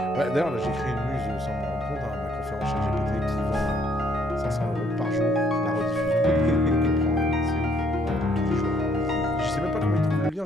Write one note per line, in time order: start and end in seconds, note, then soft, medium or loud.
0.00 0.66 F#2 medium
0.00 2.96 C#4 medium
0.00 0.44 A4 soft
0.00 2.51 C#5 medium
0.00 0.29 D#5 medium
0.00 0.14 F#5 medium
0.15 0.67 F#5 medium
0.30 0.61 D#5 soft
0.45 0.66 A4 soft
0.62 2.60 C#2 medium
0.62 1.12 D#5 soft
0.79 1.94 G#4 soft
0.97 1.28 F5 medium
1.13 1.45 D#5 soft
1.29 1.62 F5 soft
1.47 1.80 D#5 soft
1.63 2.12 F5 soft
1.81 2.28 D#5 soft
1.96 2.45 G#4 soft
2.13 3.37 F5 soft
2.29 3.21 D#5 soft
2.46 3.05 G#4 soft
2.61 4.48 C#2 medium
2.77 4.48 G#2 medium
2.93 4.28 F4 medium
3.06 4.89 G#4 soft
3.22 4.13 D#5 medium
3.38 3.98 F5 soft
3.54 3.83 G#5 medium
3.69 7.59 D#6 medium
3.84 5.34 G#5 soft
3.99 7.00 F5 medium
4.14 5.19 D#5 soft
4.30 6.53 F4 medium
4.44 6.28 A#2 medium
4.60 8.50 F3 soft
4.75 6.09 D#4 medium
4.90 6.29 G#4 soft
5.05 5.94 C#5 medium
5.20 5.79 D#5 soft
5.36 5.64 G#5 medium
5.51 6.29 C#6 medium
5.65 6.29 G#5 soft
5.80 8.78 D#5 medium
5.95 6.29 C#5 medium
6.10 8.35 D#4 medium
6.24 8.08 D#2 medium
6.39 8.08 A#2 medium
6.54 7.92 F4 medium
6.71 9.82 G4 medium
6.86 7.77 A#4 medium
7.01 7.62 F5 medium
7.17 7.47 G5 medium
7.32 9.08 A#5 medium
7.48 9.83 G5 medium
7.64 8.93 F5 medium
7.78 8.63 A#4 medium
7.93 8.50 F4 medium
8.07 9.83 C2 medium
8.21 9.82 G2 medium
8.36 9.65 D#4 medium
8.51 9.83 F4 medium
8.64 9.51 A#4 medium
8.79 9.38 D#5 medium
8.94 9.23 F5 medium
9.09 10.29 A#5 medium
9.24 9.83 F5 medium
9.39 10.29 D#5 medium
9.53 10.29 A#4 medium
9.66 10.29 D#4 medium
9.81 10.29 G#2 medium
9.96 10.29 D#3 medium
10.10 10.29 C#4 medium
10.24 10.29 F#4 medium